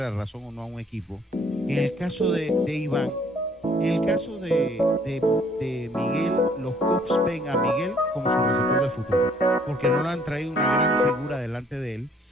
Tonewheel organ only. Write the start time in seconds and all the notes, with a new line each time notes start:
1.33 F#3 G#3 B3 D#4
2.20 F#3 G#3 B3 D#4
2.48 F#3 G#3 B3 D#4
2.91 F#3 G#3 B3 D#4
3.64 E3 A3 C#4 E4
4.50 E3 A3 C#4 E4
4.79 E3 A3 C#4 E4
5.22 E3 A3 C#4 E4
5.95 F#3 A3 C#4 E4
6.81 F#3 A3 C#4 E4
7.10 F#3 A3 C#4 E4
7.53 F#3 A3 C#4 E4
8.25 F#3 B3 D#4 F#4
9.12 F#3 B3 D#4 F#4
9.40 F#3 B3 D#4 F#4
9.84 F#3 B3 D#4 F#4
10.56 G#3 B3 D#4 F#4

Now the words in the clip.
la razón o no a un equipo, en el caso de, Iván, en el caso de, Miguel, los Cops ven a Miguel como su receptor del futuro, porque no lo han traído una gran figura delante de él.